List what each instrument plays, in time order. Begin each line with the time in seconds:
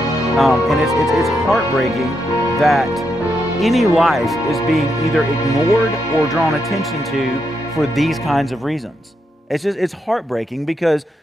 Already playing: grand piano D#2 A#2 A#3 C#4 C5 C6, cello section D#2, double bass section D#2, viola section C#4, violin section F#4 D#5
0.20 grand piano F#4
0.32 viola section A#3, violin section D#4 C#5, grand piano A#4 A#5
0.45 grand piano A#4
0.50 grand piano C#5 C#6
0.69 double bass section E1, cello section E2, grand piano E2 C5 C6, viola section C4, violin section G4 A#4
0.90 grand piano A#4 A#5
0.95 grand piano A#3
1.08 viola section A#3, violin section E4 C5, grand piano A4 A5
1.20 grand piano C4 G4
1.29 grand piano A#4 A#5
1.45 double bass section F1, cello section F2, grand piano F2 C#5 C#6, viola section C#4, violin section F4
1.49 violin section C#5
1.72 grand piano F3
1.86 viola section A#3, violin section C#4 A#4
2.00 grand piano A#3
2.28 viola section C#4, grand piano F4 A#4 A#5, violin section F4 C#5
2.56 grand piano A#3
2.73 viola section A#3, violin section C#4 A#4
2.87 grand piano A#4
3.21 grand piano F2 A4 A5, viola section F4, violin section F#4 A4
3.54 grand piano C4
3.71 viola section D#4, violin section F4 C5
3.89 grand piano D#4 F#4
4.22 double bass section A#1, cello section A#2, timpani A#2, grand piano A#2 A#5, viola section C#4, violin section F4 A#4
4.31 grand piano A#3
4.37 grand piano C#4
4.45 grand piano F4
4.52 grand piano C#5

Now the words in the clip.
Um, and it's, it's, it's heartbreaking that any life is being either ignored or drawn attention to for these kinds of reasons. It's just it's heartbreaking because